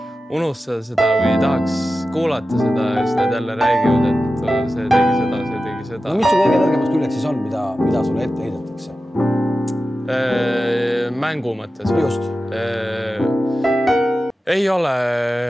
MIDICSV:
0, 0, Header, 1, 2, 480
1, 0, Start_track
1, 0, Tempo, 667408
1, 866, Time_signature, 4, 2, 24, 8
1, 2299, Tempo, 652174
1, 5179, Tempo, 684151
1, 7579, Tempo, 664452
1, 10304, End_track
2, 0, Start_track
2, 0, Title_t, "Grand piano"
2, 0, Program_c, 0, 0
2, 0, Note_on_c, 0, 47, 42
2, 0, Note_on_c, 0, 57, 45
2, 0, Note_on_c, 0, 59, 41
2, 0, Note_on_c, 0, 62, 49
2, 0, Note_on_c, 0, 74, 55
2, 0, Note_on_c, 0, 83, 77
2, 349, Note_off_c, 0, 83, 0
2, 354, Note_off_c, 0, 74, 0
2, 704, Note_on_c, 0, 76, 112
2, 718, Note_on_c, 0, 69, 68
2, 852, Note_off_c, 0, 47, 0
2, 856, Note_on_c, 0, 42, 59
2, 862, Note_off_c, 0, 57, 0
2, 873, Note_on_c, 0, 52, 48
2, 877, Note_off_c, 0, 59, 0
2, 885, Note_on_c, 0, 57, 48
2, 889, Note_off_c, 0, 62, 0
2, 899, Note_on_c, 0, 60, 60
2, 1636, Note_off_c, 0, 76, 0
2, 1643, Note_off_c, 0, 69, 0
2, 1794, Note_on_c, 0, 47, 49
2, 1804, Note_off_c, 0, 57, 0
2, 1814, Note_on_c, 0, 57, 47
2, 1819, Note_off_c, 0, 42, 0
2, 1827, Note_off_c, 0, 52, 0
2, 1840, Note_off_c, 0, 60, 0
2, 1848, Note_on_c, 0, 63, 48
2, 1869, Note_on_c, 0, 67, 58
2, 2132, Note_on_c, 0, 78, 76
2, 2154, Note_on_c, 0, 69, 61
2, 2282, Note_off_c, 0, 78, 0
2, 2284, Note_on_c, 0, 79, 79
2, 2294, Note_off_c, 0, 69, 0
2, 2298, Note_on_c, 0, 71, 67
2, 2358, Note_off_c, 0, 79, 0
2, 2370, Note_off_c, 0, 71, 0
2, 2603, Note_on_c, 0, 81, 95
2, 2612, Note_on_c, 0, 74, 70
2, 2763, Note_off_c, 0, 47, 0
2, 2765, Note_off_c, 0, 57, 0
2, 2768, Note_on_c, 0, 40, 53
2, 2773, Note_off_c, 0, 67, 0
2, 2775, Note_on_c, 0, 47, 51
2, 2776, Note_on_c, 0, 57, 52
2, 2778, Note_on_c, 0, 52, 50
2, 2781, Note_on_c, 0, 50, 49
2, 2784, Note_on_c, 0, 67, 63
2, 2790, Note_off_c, 0, 63, 0
2, 3059, Note_off_c, 0, 81, 0
2, 3064, Note_off_c, 0, 74, 0
2, 3242, Note_on_c, 0, 76, 84
2, 3252, Note_off_c, 0, 67, 0
2, 3263, Note_on_c, 0, 67, 61
2, 3315, Note_off_c, 0, 76, 0
2, 3335, Note_off_c, 0, 67, 0
2, 3558, Note_on_c, 0, 49, 50
2, 3559, Note_on_c, 0, 79, 117
2, 3566, Note_on_c, 0, 55, 41
2, 3573, Note_on_c, 0, 59, 41
2, 3575, Note_on_c, 0, 71, 81
2, 3577, Note_on_c, 0, 64, 39
2, 4180, Note_off_c, 0, 79, 0
2, 4188, Note_off_c, 0, 71, 0
2, 4529, Note_on_c, 0, 82, 116
2, 4547, Note_on_c, 0, 74, 78
2, 4690, Note_off_c, 0, 49, 0
2, 4691, Note_on_c, 0, 58, 57
2, 4692, Note_on_c, 0, 48, 62
2, 4693, Note_off_c, 0, 40, 0
2, 4693, Note_off_c, 0, 55, 0
2, 4697, Note_off_c, 0, 47, 0
2, 4697, Note_off_c, 0, 57, 0
2, 4697, Note_off_c, 0, 59, 0
2, 4698, Note_off_c, 0, 52, 0
2, 4699, Note_off_c, 0, 64, 0
2, 4700, Note_off_c, 0, 50, 0
2, 4700, Note_on_c, 0, 62, 56
2, 4703, Note_on_c, 0, 63, 67
2, 5458, Note_off_c, 0, 82, 0
2, 5467, Note_off_c, 0, 74, 0
2, 5646, Note_off_c, 0, 48, 0
2, 5646, Note_off_c, 0, 58, 0
2, 5650, Note_off_c, 0, 62, 0
2, 5651, Note_off_c, 0, 63, 0
2, 5652, Note_on_c, 0, 41, 47
2, 5657, Note_on_c, 0, 51, 46
2, 5662, Note_on_c, 0, 57, 44
2, 5667, Note_on_c, 0, 67, 53
2, 6608, Note_on_c, 0, 46, 53
2, 6616, Note_on_c, 0, 55, 49
2, 6618, Note_off_c, 0, 41, 0
2, 6621, Note_off_c, 0, 51, 0
2, 6623, Note_off_c, 0, 57, 0
2, 6626, Note_off_c, 0, 67, 0
2, 6630, Note_on_c, 0, 60, 46
2, 6645, Note_on_c, 0, 62, 61
2, 7399, Note_off_c, 0, 55, 0
2, 7409, Note_on_c, 0, 55, 42
2, 7419, Note_off_c, 0, 60, 0
2, 7419, Note_on_c, 0, 58, 39
2, 7429, Note_on_c, 0, 60, 45
2, 8529, Note_on_c, 0, 43, 57
2, 8530, Note_off_c, 0, 55, 0
2, 8537, Note_off_c, 0, 58, 0
2, 8541, Note_on_c, 0, 55, 54
2, 8542, Note_off_c, 0, 46, 0
2, 8548, Note_on_c, 0, 58, 55
2, 8551, Note_off_c, 0, 60, 0
2, 8561, Note_off_c, 0, 62, 0
2, 8562, Note_on_c, 0, 65, 64
2, 9496, Note_off_c, 0, 58, 0
2, 9499, Note_off_c, 0, 43, 0
2, 9502, Note_on_c, 0, 48, 49
2, 9504, Note_off_c, 0, 55, 0
2, 9506, Note_on_c, 0, 62, 46
2, 9507, Note_on_c, 0, 58, 45
2, 9513, Note_on_c, 0, 64, 49
2, 9515, Note_off_c, 0, 65, 0
2, 9826, Note_on_c, 0, 76, 88
2, 9834, Note_on_c, 0, 67, 65
2, 9974, Note_off_c, 0, 76, 0
2, 9978, Note_off_c, 0, 67, 0
2, 9993, Note_on_c, 0, 78, 108
2, 10004, Note_on_c, 0, 70, 83
2, 10283, Note_off_c, 0, 78, 0
2, 10289, Note_off_c, 0, 70, 0
2, 10304, Note_off_c, 0, 48, 0
2, 10304, Note_off_c, 0, 58, 0
2, 10304, Note_off_c, 0, 62, 0
2, 10304, Note_off_c, 0, 64, 0
2, 10304, End_track
0, 0, End_of_file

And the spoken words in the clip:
unustada seda või tahaks kuulata seda ja siis nad jälle räägivad, et see tegi seda, see tegi seda. no mis su kõige nõrgemad küljed siis on, mida, mida sulle ette heidetakse? Äh, mängu mõttes või? just. Äh, ei ole,